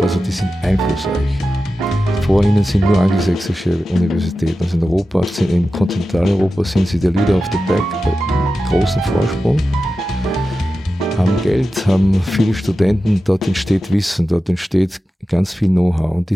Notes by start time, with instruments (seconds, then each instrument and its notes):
Already playing: upright bass F2, grand piano F5
0.01 grand piano A3 C#4 E4 G#4, ride
0.12 upright bass F#2, kick, ride
0.38 upright bass E2, grand piano F#5, kick, hi-hat pedal, ride
0.52 ride
0.63 upright bass B1, kick, ride
0.79 grand piano A3 C#4 D#4 F#4 A5
0.89 upright bass D#2, kick, hi-hat pedal, ride
1.04 grand piano G#3 C4 D#4 G#4, ride
1.14 upright bass C#2, kick, ride
1.40 upright bass C2, grand piano G#5, kick, hi-hat pedal, ride
1.54 ride
1.65 upright bass A#1, kick, ride
1.79 grand piano G#3 C4 D#4 F4 C6, snare
1.91 upright bass G#1, hi-hat pedal, ride
2.06 grand piano G#3 C4 D#4 G4, snare, ride
2.17 upright bass F1, kick, ride
2.42 upright bass C2, grand piano G#5, kick, hi-hat pedal, ride
2.58 ride
2.68 upright bass D2, kick, snare, ride
2.82 grand piano F#3 G#3 D4 F4 C6, kick
2.94 upright bass F#2, hi-hat pedal, ride
3.08 grand piano F#3 G#3 C#4 F4, ride
3.19 upright bass D#2, snare
3.34 snare
3.45 snare, hi-hat pedal
3.60 snare
3.70 snare
3.85 snare
3.95 hi-hat pedal, high tom
4.10 high tom
4.21 mid tom
4.35 mid tom
4.46 snare, hi-hat pedal
4.61 snare
4.71 floor tom
4.87 kick
4.97 hi-hat pedal
5.23 snare
5.38 snare
5.48 snare, hi-hat pedal
5.63 kick
5.74 high tom
5.89 snare
6.00 snare, hi-hat pedal
6.14 kick
6.25 snare
6.39 floor tom
6.51 floor tom, hi-hat pedal
6.65 kick
6.75 snare
6.90 kick
7.01 kick, hi-hat pedal
7.16 grand piano A#2 G#3 C4 C#4 F4, snare
7.26 upright bass A#2, kick, crash
7.41 grand piano G#5
7.52 upright bass F#2, grand piano A#5, kick, hi-hat pedal, ride
7.67 grand piano G#3 C4 C#4 F4 C6, snare, ride
7.77 upright bass F2, grand piano C#6, kick, ride
7.93 grand piano F5, snare
8.02 upright bass D#2, grand piano G#5, kick, hi-hat pedal, ride
8.18 grand piano C6, ride
8.28 upright bass C#2, grand piano B3 D#4 E4 F#4 B5, kick, ride
8.46 grand piano A#5
8.55 upright bass B1, kick, hi-hat pedal, ride
8.59 grand piano G#5
8.70 grand piano F#5, ride
8.80 upright bass F#1, grand piano E5, kick, ride
8.98 grand piano G5
9.05 upright bass A#1, grand piano A#3 C#4 E4 G4, hi-hat pedal, ride
9.14 upright bass F#1
9.22 upright bass E1, snare, ride
9.32 upright bass B1, kick, ride
9.46 muted upright bass stroke, kick
9.57 upright bass C#2, kick, hi-hat pedal, ride
9.73 grand piano B5, kick, ride
9.83 upright bass A#1, grand piano A#5, kick, ride
9.97 grand piano G#5, muted upright bass stroke, snare
10.09 upright bass B1, kick, snare, hi-hat pedal, ride
10.24 grand piano A3 D4 D#4 G4, kick, ride
10.30 upright bass C2, grand piano G#5, ride
10.36 grand piano A5
10.43 snare
10.51 snare
10.59 upright bass D#2, kick, hi-hat pedal, ride
10.74 kick, ride
10.85 upright bass F2, kick, ride
11.00 grand piano A3 D4 D#4 G4, snare
11.11 upright bass A2, kick, hi-hat pedal, ride
11.26 grand piano A3 C4 D4 E4, snare, ride
11.36 upright bass A#2, snare
11.52 kick
11.62 snare, hi-hat pedal
11.77 snare
11.88 snare
12.03 kick
12.13 snare, hi-hat pedal
12.28 high tom
12.39 snare
12.53 kick
12.64 snare, hi-hat pedal
12.79 floor tom
12.89 kick
13.05 snare
13.15 hi-hat pedal
13.41 snare
13.56 kick
13.67 snare, hi-hat pedal
13.82 snare